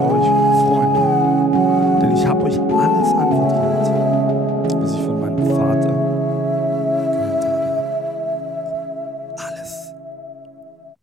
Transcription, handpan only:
Already playing: C#3 C#4
0.10 G#4
0.26 G#3
0.39 G#4
0.54 C#4
0.66 G#4
0.83 C#4
0.95 E3 G#4
1.24 C#4
1.53 F#3 C#4
1.83 F#4
1.97 G#3
2.11 F#4
2.26 C#4
2.40 G#4
2.56 C#4
2.69 A3 F#4
3.00 B3
3.31 C#3 C#4
3.63 G#4
3.80 G#3
3.95 G#4
4.13 C#4
4.29 G#4
4.49 C#4
4.64 E3 G#4
5.00 C#4
5.38 C#3 C#4
5.42 E4
5.46 G#4 C#5

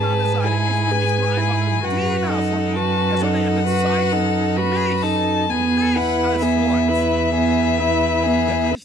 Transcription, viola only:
Already playing: G#4
0.44 E4
0.91 G#4
1.37 E4
1.82 F#4
2.29 D#4
2.75 F#4
3.22 D#4
3.67 F#4
4.12 D#4
4.57 F#4
5.03 D#4
5.50 B3
5.96 E4
6.42 B3
6.90 E4
7.34 B3
7.80 E4
8.26 B3

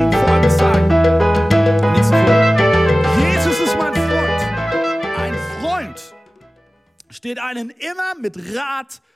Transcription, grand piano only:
0.13 G3 G4 A4
0.28 G3 G4 A4
0.59 G3 G4 A4
0.90 E3 E4 E5
1.20 G#3 G#4 B4
1.52 E3 E4 E5
1.83 G#3 G#4 B4
2.12 E3 E4 E5
2.27 E3 E4 E5
2.58 G3 G4 A4
2.73 G3 G4 A4
3.04 G3 G4 A4
3.35 E3 E4 E5
3.66 G#3 G#4 B4
3.96 E3 E4 E5
4.28 G#3 G#4 B4
4.57 E3 E4 E5
4.73 E3 E4 E5
5.04 G3 G4 A4
5.20 G3 G4 A4
5.49 G3 G4 A4
5.80 E3 E4 E5
6.11 G#3 G#4 B4
6.41 E3 E4 E5
6.72 G#3 G#4 B4
7.04 E3 E4 E5

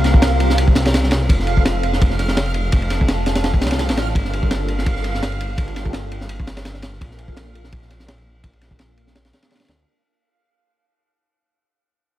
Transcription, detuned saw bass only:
Already playing: C2
0.75 C2
1.29 F1
2.73 F1
3.61 C2
3.89 A1
4.15 G1
5.58 G1
6.47 G1
7.01 A#1
8.44 A#1
9.69 D2

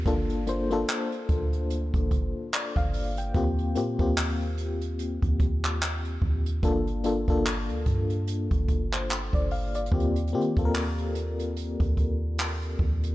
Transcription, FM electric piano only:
0.06 A#3 D4 F4 A4
0.47 A#3 D4 F4 C5
0.71 A#3 D4 F4 A4
2.53 D5
2.77 F5
3.18 G5
3.34 A#3 C4 F4 G4
3.75 A#3 C4 F4 G4
3.99 A#3 C4 F4 G4
6.63 A#3 D4 F4 A4
7.04 A#3 D4 F4 A4
7.28 A#3 D4 F4 A4
8.93 C5
9.34 D5
9.52 F5
9.75 D5
9.92 A#3 C4 F4 G4
10.33 A#3 C4 F4 G4
10.57 A#3 C4 F4 A4
10.65 A#4

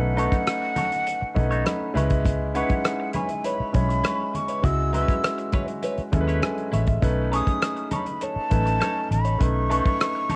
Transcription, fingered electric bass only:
Already playing: B1
0.32 muted fingered electric bass stroke
1.22 muted fingered electric bass stroke
1.37 B1
1.95 C#2
2.70 muted fingered electric bass stroke
3.60 muted fingered electric bass stroke
3.75 B1
4.64 C#2
5.09 muted fingered electric bass stroke
5.98 muted fingered electric bass stroke
6.13 D#2
6.73 A1
7.03 B1
7.47 muted fingered electric bass stroke
8.36 muted fingered electric bass stroke
8.52 A1
9.11 A1
9.41 B1
9.86 muted fingered electric bass stroke

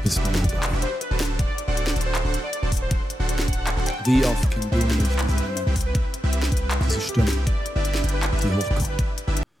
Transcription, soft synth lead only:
0.44 D5
0.82 C5
1.01 B4
1.39 D5
1.68 D5
2.06 C5
2.44 D5
2.82 C5
3.48 F#5
3.86 G5
4.05 A5
4.43 C5
4.72 C5
5.10 B4
5.48 C5
5.86 B4
6.52 B4
6.90 A4
7.09 G4
7.47 D5
7.75 D5
8.14 B4
8.51 D5
8.89 B4

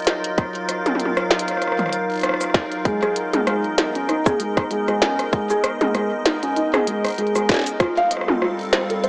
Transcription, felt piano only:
2.85 G#3
3.03 G#4
3.34 G#3
3.47 G#3
3.78 D#4
3.95 C#4
4.09 D#4
4.26 G#4
4.40 G#3
4.71 G#3
4.88 G#3
5.02 C#4
5.33 G#3
5.50 G#4
5.81 G#3
5.95 G#3
6.25 D#4
6.43 C#4
6.56 D#4
6.74 G#4
6.87 G#3
7.18 G#3
7.36 G#3
7.49 C#4
7.80 F4
7.97 F5
8.28 F4
8.42 F4
8.73 C5
8.90 A4
9.04 C5

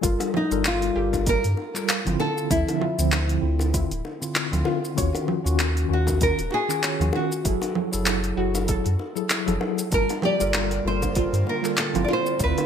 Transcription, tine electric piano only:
0.01 G3 F4 A4 A#4
0.51 G3 F4 A4 A#4
0.95 G3 F4 A4 A#4
1.26 G3 F4 A4 A#4
1.75 G3 F4 A4 A#4
2.05 D3 C4 E4 F4
2.50 D3 F3 C4 E4
2.98 D3 F3 C4 E4
3.41 D3 C4 E4 F4
3.72 D3 C4 E4 F4
4.21 D3 C4 E4 F4
4.51 D3 C4 E4 F4
4.95 D#3 C#4 F4 F#4
5.44 D#3 C#4 F4 F#4
5.88 D#3 C#4 F4 F#4
6.20 D#3 C#4 F4 F#4
6.68 D#3 C#4 F4 F#4
7.00 D#3 C#4 F4 F#4
7.44 F#3 E4 G#4 A4
7.92 F#3 E4 G#4 A4
8.37 F#3 E4 G#4 A4
8.66 F#3 E4 G#4 A4
9.16 F#3 E4 G#4 A4
9.46 F#3 E4 G#4 A4
9.91 G3 F4 A#4 A5
10.40 G3 F4 A4 A#4
10.84 G3 F4 A4 A#4
11.15 G3 F4 A4 A#4
11.62 G3 F4 A4 A#4
11.94 D3 C4 E4 F4
12.37 D3 C4 E4 F4

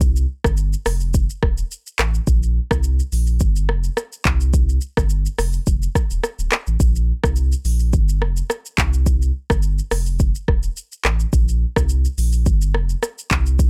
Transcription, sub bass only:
Already playing: C2
0.45 G1
0.86 F1
1.43 D#1
1.99 A1
2.27 A#1
2.71 C2
3.12 A#1
3.41 G1
3.69 F1
4.25 C2
4.97 G1
5.39 F1
5.67 F1
6.11 D#1
6.39 D1
6.67 A1
6.80 A#1
7.24 C2
7.65 A#1
7.93 G1
8.21 F1
8.78 C2
9.50 G1
9.91 F1
10.48 D#1
11.05 A1
11.33 A#1
11.77 C2
12.18 A#1
12.46 G1
12.74 F1
13.31 C2

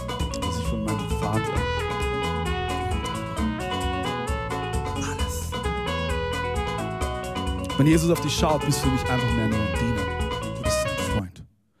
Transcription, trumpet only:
1.35 A4
1.46 G#4
1.57 B4
1.81 G#4
2.45 F#4
2.92 E4
3.37 D#4
3.59 F#4
4.05 G#4
4.27 A4
4.50 F#4
5.64 G#4
5.87 C#5
6.10 B4
6.34 B4
6.56 G#4
6.80 F#4
8.59 A4
8.70 F#4
8.82 G#4
9.04 B4
9.52 C#5
9.75 B4
10.63 D#5
10.85 C#5
11.07 B4

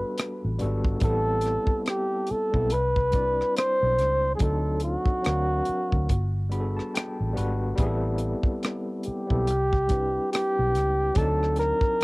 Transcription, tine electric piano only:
Already playing: G3 B3 D4 F#4 A4
0.58 G3 B3 D4 F#4 A4
1.00 G3 B3 C4 E4 A4
2.52 G3 B3 C4 E4
2.57 A4
3.11 G3 C4 D4 E4
3.15 D5
4.38 F#3 C4 D4 D#4
4.43 A4
5.22 F#3 C4 D4 F5
5.27 A#4
6.49 G3 B3 D4 F#4 B5
6.54 G#4
6.60 A4
6.77 A5
6.95 G5
7.33 G3 B3 D4 F#4 F#5
7.38 B4
7.76 G3 B3 C4 E4
7.80 G#4
7.86 A4
9.27 G3 B3 C4 E4
9.31 A4
9.87 G3 C4 D4 E4
9.92 B4
11.14 F#3 C4 D4 D#4
11.18 A5
11.99 F3

